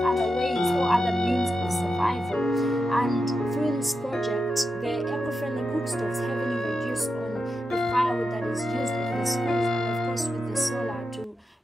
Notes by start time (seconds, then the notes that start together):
Already playing: D#2 D#3 C#4 F#4 F#5
0.54 F#2 C#3 F3 A#3 F4 A#4
0.91 F#3
1.27 C#4
1.62 F3
2.32 A#2 C#3 C#4 G#4 A#4
2.68 A#4
3.05 F4
3.40 G#4
4.12 A#2 F4 G#4 D#5
4.50 C#5
4.85 D#4 A#4
5.04 C#5
5.21 C#4
5.56 C4 D#5
5.92 F4 C#5
6.64 D#4
7.00 C#4 A#4
7.35 C4
7.70 A#2 F4 F5
8.05 D#5
8.41 D#4 C#5
8.59 F5
8.77 C#4
9.11 C4 F#5
9.47 F4 F5
10.19 D#4
10.54 C#4 C#5
10.92 C4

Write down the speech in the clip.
other ways or other means of survival. And through this project the eco-friendly cookstoves heavily reduce on the firewood that is used in the schools and of course with the solar to